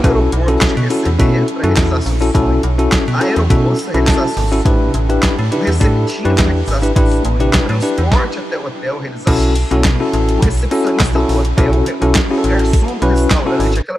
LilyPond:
<<
  \new Staff \with { instrumentName = "Tine electric piano" } { \time 4/4 \key b \minor \tempo 4 = 104 << { r1 | r2. a''4 | r1 | r1 |
r1 | r1 | } \\ { <cis' e' fis' a'>8 r16 <cis' e' fis' a'>8 r16 <cis' e' fis' a'>16 r16 <cis' e' fis' a'>8 r16 <cis' e' fis' a'>8 r8 <cis' e' fis' a'>16 | <cis' e' fis' a'>8 r16 <cis' e' fis' a'>8 r16 <cis' e' fis' a'>16 r16 <cis' e' fis' a'>8 r16 <cis' e' fis' a'>8 r8 <cis' e' fis' a'>16 | <d' e' g' b'>8 r16 <d' e' g' b'>8 r16 <d' e' g' b'>16 r16 <d' e' g' a'>8 r16 <d' e' g' b'>8 r8 <d' e' g' b'>16 | <d' e' g' b'>8 r16 <d' e' g' b'>8 r16 <d' e' g' b'>16 r2 r16 |
<cis' e' fis' a'>8 r16 <cis' e' fis' a'>16 r16 <cis' e' fis' a'>8. r8 <cis' e' fis' a'>8 r16 <cis' e' fis' a'>8 r16 | <cis' e' fis' a'>8 r16 <cis' e' fis' a'>16 r16 <cis' e' fis' gis' a'>8. r8 <cis' e' fis' b'>8 r16 <cis' e' fis' a'>8 r16 | } >> }
  \new Staff \with { instrumentName = "FM bass" } { \clef bass \time 4/4 \key b \minor b,,8 b,,8 b,16 b,16 r16 e,16 b,8 r16 fis,16 e,8 ais,,8 | b,,8 b,,8 b,16 b,16 r16 e,16 b,8 r16 b,,16 r8 gis,,8 | a,,8 a,,8 a,16 a,16 r16 e,16 a,8 r16 fis,16 e,8 gis,,8 | a,,8 a,,8 a,16 a,16 r16 e,16 r2 |
b,,8. b,,8 r16 a,,8 b,,8 r8 b,,8 ais,,8 | b,,8 r16 b,,16 r8 a,,8. r16 b,,8 r8 gis,,8 | }
  \new DrumStaff \with { instrumentName = "Drums" } \drummode { \time 4/4 <hh bd>8 hh16 hh16 <hc hh bd sn>16 hh16 hh16 hh16 <hh bd>8 hh16 hh16 <hc hh bd sn>8 hho16 hh16 | <hh bd>8 hh16 hh16 <hc hh bd sn>16 hh16 hh16 hh16 <hh bd>8 hh16 hh16 <hc hh bd sn>8 hho16 hh16 | <hh bd>8 hh16 hh16 <hc hh bd sn>16 hh16 hh16 hh16 <hh bd>8 hh16 hh16 <hc hh bd sn>8 hho16 hh16 | <hh bd>16 hh16 hh16 hh16 <hc hh bd sn>16 hh16 hh16 hh16 <bd sn>4 r4 |
<cymc hh bd>16 hh16 hh16 hh16 <hc hh bd sn>8 hh16 hh16 <hh bd>16 hh16 hh16 hh16 <hc hh bd sn>8 hho16 hh16 | <hh bd>16 hh16 hh16 hh16 <hc hh bd sn>8 hh16 hh16 <hh bd>16 hh16 hh16 hh16 <hc hh bd sn>8 hho16 hh16 | }
>>